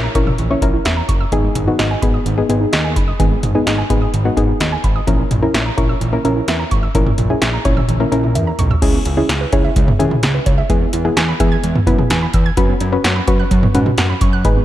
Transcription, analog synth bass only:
0.15 0.32 A#1 loud
0.39 0.55 A#1 loud
0.62 0.78 A#1 loud
0.86 1.02 E2 medium
1.09 1.25 F#1 medium
1.32 1.49 G#1 loud
1.56 1.72 G#1 loud
1.80 1.96 G#1 loud
2.02 2.19 G#1 loud
2.26 2.43 G#1 loud
2.50 2.66 G#1 medium
2.73 2.98 D#2 loud
2.96 3.13 F#1 medium
3.20 3.36 G#1 loud
3.43 3.60 G#1 loud
3.67 3.83 G#1 loud
3.90 4.07 G#1 loud
4.14 4.30 G#1 loud
4.37 4.53 G#1 loud
4.60 4.77 D#2 medium
4.84 5.00 G#1 loud
5.07 5.24 A#1 loud
5.31 5.47 A#1 loud
5.54 5.71 A#1 loud
5.78 5.94 A#1 loud
6.01 6.17 A#1 loud
6.25 6.41 A#1 loud
6.48 6.64 E2 medium
6.71 6.88 G#1 medium
6.95 7.11 A#1 loud
7.18 7.35 A#1 loud
7.42 7.58 A#1 loud
7.65 7.82 A#1 loud
7.88 8.05 A#1 loud
8.12 8.37 A#1 loud
8.35 8.52 E2 loud
8.59 8.75 B1 medium
8.82 8.99 C#2 loud
9.06 9.22 C#2 loud
9.29 9.46 C#2 loud
9.53 9.69 C#2 loud
9.76 9.93 C#2 loud
10.00 10.16 D#2 medium
10.23 10.39 C#2 loud
10.46 10.63 C#2 loud
10.70 10.86 E2 loud
10.93 11.10 E2 loud
11.17 11.33 E2 loud
11.40 11.56 E2 loud
11.64 11.80 E2 loud
11.87 12.03 F#2 loud
12.10 12.27 E2 loud
12.34 12.50 E2 loud
12.57 12.74 F#2 loud
12.81 12.97 F#2 loud
13.04 13.21 F#2 loud
13.28 13.44 F#2 loud
13.51 13.67 F#2 loud
13.75 13.91 G#2 medium
13.98 14.14 F#2 loud
14.21 14.46 F#2 loud
14.45 14.61 G#1 loud

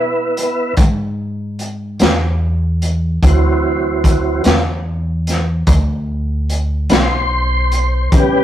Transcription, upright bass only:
0.00 0.75 B2 medium
0.78 1.97 G#2 medium
2.00 3.19 E2 medium
3.23 4.42 D2 medium
4.45 5.64 E2 medium
5.68 6.87 D2 medium
6.90 8.09 B1 medium
8.12 8.44 A1 medium

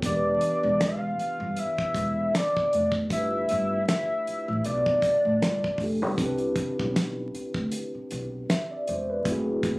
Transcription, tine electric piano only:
0.00 3.05 B3 medium
0.00 3.06 D4 medium
0.05 3.07 E3 medium
0.05 3.08 G4 medium
0.09 0.13 A#4 medium
0.16 3.13 B4 medium
3.08 5.74 A3 medium
3.08 5.75 D4 medium
3.12 5.76 F4 medium
3.12 5.78 G4 medium
3.17 5.79 B4 medium
5.79 6.18 A3 medium
5.79 6.16 D4 soft
5.79 6.19 F4 medium
5.79 6.19 G4 medium
5.84 6.20 A4 medium
6.15 9.20 C4 medium
6.15 9.21 D4 medium
6.20 9.23 E4 medium
6.20 9.24 G4 medium
6.24 8.48 B4 medium
8.51 8.69 E5 medium
8.71 8.87 D5 medium
8.89 9.08 C5 medium
9.10 9.45 B4 medium
9.23 9.31 G#3 medium
9.23 9.79 C4 medium
9.27 9.79 A3 medium
9.27 9.79 E4 medium
9.27 9.79 F#4 medium
9.32 9.66 G#4 medium

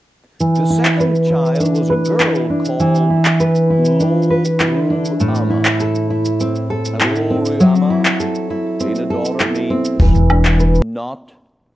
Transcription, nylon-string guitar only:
0.40 2.79 E3 medium
0.70 1.30 E4 medium
1.00 1.89 B4 medium
1.30 2.20 E4 medium
1.60 2.49 D4 medium
1.90 3.39 B4 medium
2.20 3.10 E4 medium
2.50 3.99 D4 medium
2.80 6.30 E3 medium
3.10 3.70 E4 medium
3.40 4.29 B4 medium
3.70 4.60 E4 medium
4.00 4.89 D4 medium
4.30 5.26 B4 medium
4.60 5.50 E4 medium
4.90 5.26 D4 medium
5.20 7.60 A2 medium
5.50 6.10 E4 medium
5.80 6.70 A4 medium
6.10 7.00 E4 medium
6.40 7.30 C4 medium
6.70 8.20 A4 medium
7.00 7.90 E4 medium
7.30 8.80 C4 medium
7.60 10.00 F#3 medium
7.90 8.50 E4 medium
8.20 9.09 A4 medium
8.50 9.40 E4 medium
8.80 9.69 C4 medium
9.10 10.00 A4 medium
9.40 10.33 E4 medium
9.70 10.06 C4 medium
10.00 10.82 E3 medium
10.00 10.59 B4 medium
10.30 10.82 D4 medium
10.60 10.82 B4 medium

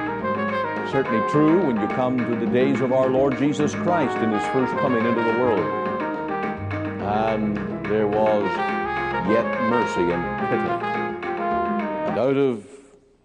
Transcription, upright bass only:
0.00 0.17 A#1 medium
0.20 0.85 G#1 medium
0.90 1.30 D#2 medium
1.32 1.98 D#2 medium
2.03 2.43 A#1 loud
2.46 3.11 A#1 medium
3.16 3.56 D#2 medium
3.59 4.25 G#1 medium
4.30 4.70 D#2 medium
4.73 5.38 G#1 medium
5.44 5.83 G#2 medium
5.86 6.51 D#2 medium
6.57 6.96 G2 loud
6.99 7.64 C2 medium
7.70 8.09 C2 medium
8.12 8.77 F2 medium
8.83 9.22 C2 medium
9.26 9.91 F2 medium
9.95 10.35 C2 medium
10.38 11.04 A#1 medium
11.09 11.49 F2 medium
11.51 12.17 D#2 medium

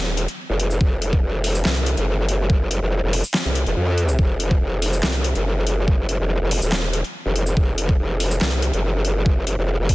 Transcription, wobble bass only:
0.00 0.27 D#1 loud
0.50 0.79 F1 loud
0.81 1.21 F1 medium
1.23 1.64 F1 medium
1.65 1.96 C2 loud
1.97 2.80 F#1 loud
2.82 3.01 F1 loud
3.03 3.22 F1 loud
3.45 3.65 C2 medium
3.66 3.75 F1 loud
3.77 4.17 F2 loud
4.19 4.59 F1 loud
4.61 5.02 F1 loud
5.03 5.34 C2 loud
5.35 6.18 F#1 loud
6.20 6.39 F1 loud
6.41 6.60 F1 loud
6.62 7.03 D#1 loud
7.26 7.55 F1 loud
7.57 7.97 F1 loud
7.99 8.40 F1 loud
8.41 8.72 C2 loud
8.73 9.56 F#1 loud
9.58 9.77 F1 medium
9.79 9.94 F1 loud

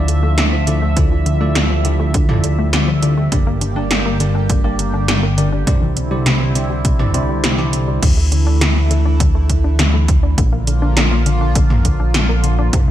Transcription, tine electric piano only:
0.00 0.34 D3 medium
0.00 0.34 D4 medium
0.00 0.34 E4 medium
0.00 0.34 F4 medium
0.00 0.34 A4 medium
0.00 0.34 D5 medium
0.38 0.54 D3 medium
0.38 0.54 D4 medium
0.38 0.54 E4 medium
0.38 0.54 F4 medium
0.38 0.54 A4 medium
0.38 0.54 D5 medium
0.67 0.77 D3 medium
0.67 0.77 D4 medium
0.67 0.77 E4 medium
0.67 0.77 F4 medium
0.67 0.77 A4 medium
0.67 0.77 D5 medium
0.97 1.37 D3 medium
0.97 1.37 D4 medium
0.97 1.37 E4 medium
0.97 1.37 F4 medium
0.97 1.37 A4 medium
0.97 1.37 D5 medium
1.41 1.81 D3 medium
1.41 1.81 D4 medium
1.41 1.81 E4 medium
1.41 1.81 F4 medium
1.41 1.81 A4 medium
1.41 1.81 D5 medium
1.85 2.25 D3 medium
1.85 2.25 D4 medium
1.85 2.25 E4 medium
1.85 2.25 F4 medium
1.85 2.25 A4 medium
1.85 2.25 D5 medium
2.29 2.70 D3 medium
2.29 2.70 D4 medium
2.29 2.70 E4 medium
2.29 2.70 F4 medium
2.29 2.70 A4 medium
2.29 2.70 D5 medium
2.73 2.89 D3 medium
2.73 2.89 D4 medium
2.73 2.89 E4 medium
2.73 2.89 F4 medium
2.73 2.89 A4 medium
2.73 2.89 D5 medium
3.02 3.13 G3 medium
3.02 3.13 D4 medium
3.02 3.13 E4 medium
3.02 3.13 F4 medium
3.02 3.13 A4 medium
3.02 3.13 D5 medium
3.32 3.73 G2 medium
3.32 3.73 A#3 medium
3.32 3.73 D4 medium
3.32 3.73 G4 medium
3.32 3.73 A#4 medium
3.32 3.73 D5 medium
3.76 4.17 G2 medium
3.76 4.17 A#3 medium
3.76 4.17 D4 medium
3.76 4.17 G4 medium
3.76 4.17 A#4 medium
3.76 4.17 D5 medium
4.20 4.61 G2 medium
4.20 4.61 A#3 medium
4.20 4.61 D4 medium
4.20 4.61 G4 medium
4.20 4.61 A#4 medium
4.20 4.61 D5 medium
4.64 5.05 G2 medium
4.64 5.05 A#3 medium
4.64 5.05 D4 medium
4.64 5.05 G4 medium
4.64 5.05 A#4 medium
4.64 5.05 D5 medium
5.08 5.25 G2 medium
5.08 5.25 A#3 medium
5.08 5.25 D4 medium
5.08 5.25 G4 medium
5.08 5.25 A#4 medium
5.08 5.25 D5 medium
5.38 5.48 A#3 medium
5.38 5.48 D4 medium
5.38 5.48 G4 medium
5.38 5.48 A#4 medium
5.38 5.48 D5 loud
5.67 6.08 C3 medium
5.67 6.08 D4 medium
5.67 6.08 E4 medium
5.67 6.08 G4 medium
5.67 6.08 C5 medium
5.67 6.08 D5 medium
6.11 6.52 C3 medium
6.11 6.52 D4 medium
6.11 6.52 E4 medium
6.11 6.52 G4 medium
6.11 6.52 C5 medium
6.11 6.52 D5 medium
6.55 6.96 C3 medium
6.55 6.96 D4 medium
6.55 6.96 E4 medium
6.55 6.96 G4 medium
6.55 6.96 C5 medium
6.55 6.96 D5 medium
6.99 7.11 C3 medium
6.99 7.11 D4 medium
6.99 7.11 E4 medium
6.99 7.11 G4 medium
6.99 7.11 C5 medium
6.99 7.11 D5 medium
7.14 7.55 C3 medium
7.14 7.55 D4 medium
7.14 7.55 E4 medium
7.14 7.55 G4 medium
7.14 7.55 C5 medium
7.14 7.55 D5 loud
7.58 7.99 C3 medium
7.58 7.99 D4 medium
7.58 7.99 E4 medium
7.58 7.99 G4 medium
7.58 7.99 C5 medium
7.58 7.99 D5 medium

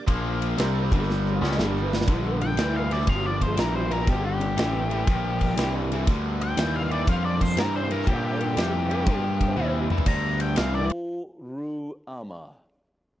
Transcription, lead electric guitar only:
2.42 2.74 G5 medium
2.76 2.93 F5 medium
2.93 3.09 D5 medium
3.09 3.25 F5 medium
3.26 3.43 D5 medium
3.43 3.60 C5 medium
3.60 3.75 A#4 medium
3.76 3.92 C5 medium
3.92 4.09 A#4 medium
4.09 4.25 G4 medium
4.26 5.71 G4 loud
6.43 6.74 G5 loud
6.76 6.91 F5 medium
6.92 7.08 D5 medium
7.09 7.25 F5 medium
7.25 7.41 D5 medium
7.42 7.59 C5 medium
7.59 7.76 A#4 medium
7.76 7.92 C5 medium
7.92 8.08 A#4 medium
8.07 8.24 G4 loud
8.25 9.70 G4 loud
10.08 10.40 A#5 loud
10.41 10.57 G5 medium
10.57 10.73 F5 medium
10.75 10.91 D5 medium

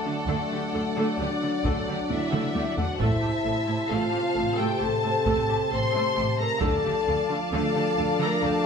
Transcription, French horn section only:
0.00 1.17 A3 medium
1.20 2.11 D4 medium
2.11 2.78 E4 medium
2.80 3.02 F#4 medium
3.01 3.89 E4 medium
3.92 4.59 F4 medium
4.60 4.82 G4 medium
4.81 5.72 A4 medium
5.72 6.39 C5 loud
6.41 6.63 A#4 medium
6.61 7.35 A4 medium
7.52 8.19 A4 medium
8.21 8.43 A#4 medium
8.42 8.65 A4 loud

